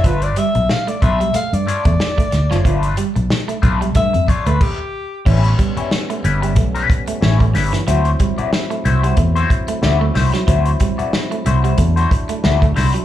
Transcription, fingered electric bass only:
0, 0, Header, 1, 3, 480
1, 0, Start_track
1, 0, Tempo, 652174
1, 32, Time_signature, 4, 2, 24, 8
1, 9603, End_track
2, 0, Start_track
2, 0, Title_t, "Fingered electric bass"
2, 0, Program_c, 0, 33
2, 32, Note_on_c, 0, 31, 108
2, 226, Note_off_c, 0, 31, 0
2, 409, Note_on_c, 0, 35, 93
2, 493, Note_off_c, 0, 35, 0
2, 755, Note_on_c, 0, 35, 88
2, 948, Note_off_c, 0, 35, 0
2, 1126, Note_on_c, 0, 43, 94
2, 1212, Note_off_c, 0, 43, 0
2, 1367, Note_on_c, 0, 40, 91
2, 1453, Note_off_c, 0, 40, 0
2, 1717, Note_on_c, 0, 38, 90
2, 1824, Note_off_c, 0, 38, 0
2, 1852, Note_on_c, 0, 30, 93
2, 1936, Note_off_c, 0, 30, 0
2, 1953, Note_on_c, 0, 31, 106
2, 2147, Note_off_c, 0, 31, 0
2, 2327, Note_on_c, 0, 35, 84
2, 2413, Note_off_c, 0, 35, 0
2, 2675, Note_on_c, 0, 35, 92
2, 2869, Note_off_c, 0, 35, 0
2, 2911, Note_on_c, 0, 43, 115
2, 3047, Note_on_c, 0, 41, 76
2, 3058, Note_off_c, 0, 43, 0
2, 3133, Note_off_c, 0, 41, 0
2, 3286, Note_on_c, 0, 38, 85
2, 3372, Note_off_c, 0, 38, 0
2, 3876, Note_on_c, 0, 33, 110
2, 4069, Note_off_c, 0, 33, 0
2, 4597, Note_on_c, 0, 31, 97
2, 4835, Note_off_c, 0, 31, 0
2, 4835, Note_on_c, 0, 35, 102
2, 5028, Note_off_c, 0, 35, 0
2, 5317, Note_on_c, 0, 33, 94
2, 5554, Note_on_c, 0, 31, 98
2, 5565, Note_off_c, 0, 33, 0
2, 5662, Note_off_c, 0, 31, 0
2, 5799, Note_on_c, 0, 38, 106
2, 5990, Note_off_c, 0, 38, 0
2, 6518, Note_on_c, 0, 36, 85
2, 6709, Note_off_c, 0, 36, 0
2, 6755, Note_on_c, 0, 40, 92
2, 6947, Note_off_c, 0, 40, 0
2, 7239, Note_on_c, 0, 38, 100
2, 7430, Note_off_c, 0, 38, 0
2, 7476, Note_on_c, 0, 36, 95
2, 7583, Note_off_c, 0, 36, 0
2, 7713, Note_on_c, 0, 38, 104
2, 7906, Note_off_c, 0, 38, 0
2, 8439, Note_on_c, 0, 36, 95
2, 8630, Note_off_c, 0, 36, 0
2, 8674, Note_on_c, 0, 40, 92
2, 8867, Note_off_c, 0, 40, 0
2, 9163, Note_on_c, 0, 38, 103
2, 9353, Note_off_c, 0, 38, 0
2, 9399, Note_on_c, 0, 36, 104
2, 9505, Note_off_c, 0, 36, 0
2, 9603, End_track
3, 0, Start_track
3, 0, Title_t, "Muted fingered electric bass strokes"
3, 994, Note_on_c, 9, 29, 47
3, 1067, Note_off_c, 9, 29, 0
3, 4247, Note_on_c, 9, 29, 52
3, 4321, Note_off_c, 9, 29, 0
3, 6175, Note_on_c, 9, 29, 50
3, 6248, Note_off_c, 9, 29, 0
3, 8096, Note_on_c, 9, 29, 52
3, 8170, Note_off_c, 9, 29, 0
3, 9603, End_track
0, 0, End_of_file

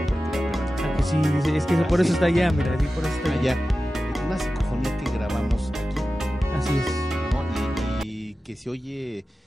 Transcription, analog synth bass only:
0, 0, Header, 1, 2, 480
1, 0, Start_track
1, 0, Key_signature, 5, "major"
1, 0, Tempo, 452148
1, 1047, Time_signature, 4, 2, 24, 8
1, 8525, End_track
2, 0, Start_track
2, 0, Title_t, "Analog synth bass"
2, 0, Program_c, 0, 38
2, 95, Note_on_c, 0, 39, 96
2, 310, Note_off_c, 0, 39, 0
2, 352, Note_on_c, 0, 37, 87
2, 538, Note_off_c, 0, 37, 0
2, 575, Note_on_c, 0, 35, 91
2, 840, Note_on_c, 0, 28, 86
2, 856, Note_off_c, 0, 35, 0
2, 1023, Note_off_c, 0, 28, 0
2, 1056, Note_on_c, 0, 42, 119
2, 1460, Note_off_c, 0, 42, 0
2, 1535, Note_on_c, 0, 40, 101
2, 1750, Note_off_c, 0, 40, 0
2, 1794, Note_on_c, 0, 42, 86
2, 1979, Note_off_c, 0, 42, 0
2, 2019, Note_on_c, 0, 44, 95
2, 2232, Note_off_c, 0, 44, 0
2, 2272, Note_on_c, 0, 39, 87
2, 2458, Note_off_c, 0, 39, 0
2, 2498, Note_on_c, 0, 37, 89
2, 2902, Note_off_c, 0, 37, 0
2, 2974, Note_on_c, 0, 35, 117
2, 3380, Note_off_c, 0, 35, 0
2, 3455, Note_on_c, 0, 39, 108
2, 3671, Note_off_c, 0, 39, 0
2, 3712, Note_on_c, 0, 37, 92
2, 3899, Note_off_c, 0, 37, 0
2, 3932, Note_on_c, 0, 35, 104
2, 4149, Note_off_c, 0, 35, 0
2, 4190, Note_on_c, 0, 34, 85
2, 4378, Note_off_c, 0, 34, 0
2, 4413, Note_on_c, 0, 32, 77
2, 4630, Note_off_c, 0, 32, 0
2, 4674, Note_on_c, 0, 30, 84
2, 4860, Note_off_c, 0, 30, 0
2, 4895, Note_on_c, 0, 32, 124
2, 5300, Note_off_c, 0, 32, 0
2, 5378, Note_on_c, 0, 36, 111
2, 5593, Note_off_c, 0, 36, 0
2, 5634, Note_on_c, 0, 37, 99
2, 5820, Note_off_c, 0, 37, 0
2, 5854, Note_on_c, 0, 36, 93
2, 6070, Note_off_c, 0, 36, 0
2, 6115, Note_on_c, 0, 32, 78
2, 6340, Note_on_c, 0, 34, 93
2, 6355, Note_off_c, 0, 32, 0
2, 6553, Note_off_c, 0, 34, 0
2, 6592, Note_on_c, 0, 36, 84
2, 6779, Note_off_c, 0, 36, 0
2, 6814, Note_on_c, 0, 37, 118
2, 7219, Note_off_c, 0, 37, 0
2, 7293, Note_on_c, 0, 39, 84
2, 7698, Note_off_c, 0, 39, 0
2, 7770, Note_on_c, 0, 40, 98
2, 7987, Note_off_c, 0, 40, 0
2, 8022, Note_on_c, 0, 37, 87
2, 8212, Note_off_c, 0, 37, 0
2, 8253, Note_on_c, 0, 35, 94
2, 8521, Note_off_c, 0, 35, 0
2, 8525, End_track
0, 0, End_of_file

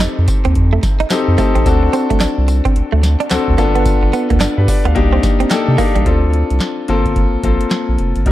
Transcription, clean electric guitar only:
0, 0, Header, 1, 3, 480
1, 0, Start_track
1, 0, Tempo, 550459
1, 1445, Time_signature, 4, 2, 24, 8
1, 7246, End_track
2, 0, Start_track
2, 0, Title_t, "Clean electric guitar"
2, 0, Program_c, 0, 27
2, 3, Note_on_c, 0, 63, 87
2, 121, Note_off_c, 0, 63, 0
2, 393, Note_on_c, 0, 60, 82
2, 465, Note_off_c, 0, 60, 0
2, 634, Note_on_c, 0, 57, 73
2, 706, Note_off_c, 0, 57, 0
2, 873, Note_on_c, 0, 63, 81
2, 946, Note_off_c, 0, 63, 0
2, 1205, Note_on_c, 0, 57, 93
2, 1322, Note_off_c, 0, 57, 0
2, 1354, Note_on_c, 0, 60, 83
2, 1426, Note_off_c, 0, 60, 0
2, 1685, Note_on_c, 0, 60, 89
2, 1802, Note_off_c, 0, 60, 0
2, 1833, Note_on_c, 0, 57, 83
2, 1906, Note_off_c, 0, 57, 0
2, 1924, Note_on_c, 0, 62, 85
2, 2041, Note_off_c, 0, 62, 0
2, 2312, Note_on_c, 0, 60, 80
2, 2385, Note_off_c, 0, 60, 0
2, 2550, Note_on_c, 0, 57, 72
2, 2623, Note_off_c, 0, 57, 0
2, 2792, Note_on_c, 0, 62, 78
2, 2865, Note_off_c, 0, 62, 0
2, 3124, Note_on_c, 0, 58, 87
2, 3241, Note_off_c, 0, 58, 0
2, 3273, Note_on_c, 0, 59, 81
2, 3346, Note_off_c, 0, 59, 0
2, 3605, Note_on_c, 0, 59, 85
2, 3722, Note_off_c, 0, 59, 0
2, 3752, Note_on_c, 0, 58, 77
2, 3825, Note_off_c, 0, 58, 0
2, 3842, Note_on_c, 0, 62, 88
2, 3961, Note_off_c, 0, 62, 0
2, 4233, Note_on_c, 0, 59, 81
2, 4305, Note_off_c, 0, 59, 0
2, 4470, Note_on_c, 0, 60, 72
2, 4544, Note_off_c, 0, 60, 0
2, 4710, Note_on_c, 0, 60, 74
2, 4784, Note_off_c, 0, 60, 0
2, 5043, Note_on_c, 0, 58, 88
2, 5161, Note_off_c, 0, 58, 0
2, 5192, Note_on_c, 0, 55, 80
2, 5265, Note_off_c, 0, 55, 0
2, 7246, End_track
3, 0, Start_track
3, 0, Title_t, "Muted clean electric guitar strokes"
3, 246, Note_on_c, 9, 29, 47
3, 334, Note_off_c, 9, 29, 0
3, 724, Note_on_c, 9, 29, 49
3, 812, Note_off_c, 9, 29, 0
3, 965, Note_on_c, 9, 29, 46
3, 1052, Note_off_c, 9, 29, 0
3, 1595, Note_on_c, 9, 29, 48
3, 1682, Note_off_c, 9, 29, 0
3, 2164, Note_on_c, 9, 29, 51
3, 2251, Note_off_c, 9, 29, 0
3, 2644, Note_on_c, 9, 29, 46
3, 2731, Note_off_c, 9, 29, 0
3, 2883, Note_on_c, 9, 29, 48
3, 2970, Note_off_c, 9, 29, 0
3, 3512, Note_on_c, 9, 29, 48
3, 3599, Note_off_c, 9, 29, 0
3, 4084, Note_on_c, 9, 29, 49
3, 4171, Note_off_c, 9, 29, 0
3, 4564, Note_on_c, 9, 29, 48
3, 4652, Note_off_c, 9, 29, 0
3, 4802, Note_on_c, 9, 29, 45
3, 4889, Note_off_c, 9, 29, 0
3, 7246, End_track
0, 0, End_of_file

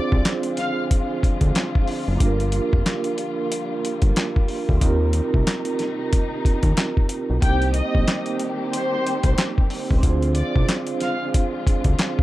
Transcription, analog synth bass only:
0, 0, Header, 1, 2, 480
1, 0, Start_track
1, 0, Tempo, 652174
1, 1624, Time_signature, 4, 2, 24, 8
1, 8997, End_track
2, 0, Start_track
2, 0, Title_t, "Analog synth bass"
2, 0, Program_c, 0, 38
2, 91, Note_on_c, 0, 36, 92
2, 164, Note_off_c, 0, 36, 0
2, 1042, Note_on_c, 0, 38, 91
2, 1118, Note_off_c, 0, 38, 0
2, 1530, Note_on_c, 0, 30, 90
2, 1603, Note_off_c, 0, 30, 0
2, 1625, Note_on_c, 0, 31, 107
2, 1916, Note_off_c, 0, 31, 0
2, 2012, Note_on_c, 0, 29, 90
2, 2084, Note_off_c, 0, 29, 0
2, 2962, Note_on_c, 0, 31, 97
2, 3038, Note_off_c, 0, 31, 0
2, 3454, Note_on_c, 0, 38, 91
2, 3525, Note_off_c, 0, 38, 0
2, 3546, Note_on_c, 0, 39, 117
2, 3836, Note_off_c, 0, 39, 0
2, 3933, Note_on_c, 0, 36, 90
2, 4005, Note_off_c, 0, 36, 0
2, 4882, Note_on_c, 0, 39, 92
2, 4958, Note_off_c, 0, 39, 0
2, 5371, Note_on_c, 0, 35, 83
2, 5443, Note_off_c, 0, 35, 0
2, 5465, Note_on_c, 0, 36, 108
2, 5755, Note_off_c, 0, 36, 0
2, 5851, Note_on_c, 0, 34, 92
2, 5924, Note_off_c, 0, 34, 0
2, 6801, Note_on_c, 0, 36, 90
2, 6878, Note_off_c, 0, 36, 0
2, 7293, Note_on_c, 0, 37, 85
2, 7365, Note_off_c, 0, 37, 0
2, 7386, Note_on_c, 0, 38, 110
2, 7676, Note_off_c, 0, 38, 0
2, 7772, Note_on_c, 0, 36, 93
2, 7844, Note_off_c, 0, 36, 0
2, 8722, Note_on_c, 0, 38, 91
2, 8798, Note_off_c, 0, 38, 0
2, 8997, End_track
0, 0, End_of_file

